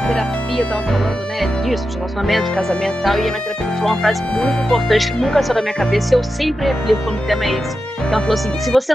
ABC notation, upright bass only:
X:1
M:4/4
L:1/16
Q:1/4=109
K:Cm
V:1 name="Upright bass" clef=bass
C,,4- C,,3/2 z/2 G,,,3/2 z2 z/2 C,,4- C,,3/2 z/2 | F,,4- F,,3/2 z/2 C,,3/2 z2 z/2 F,,4- F,,/2 G,,,/2 A,,,/2 =A,,,/2 | B,,,4- B,,,3/2 z/2 F,,,3/2 z2 z/2 B,,,4- B,,,3/2 z/2 | C,,4- C,,3/2 z/2 G,,,3/2 z2 z/2 C,,4- C,,3/2 z/2 |]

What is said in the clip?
terapia, eu estava falando, né, disso, de relacionamento, de casamento e tal, e a minha terapeuta falou uma frase muito importante que nunca saiu da minha cabeça e eu sempre replico quando o tema é esse. Que ela falou assim: se você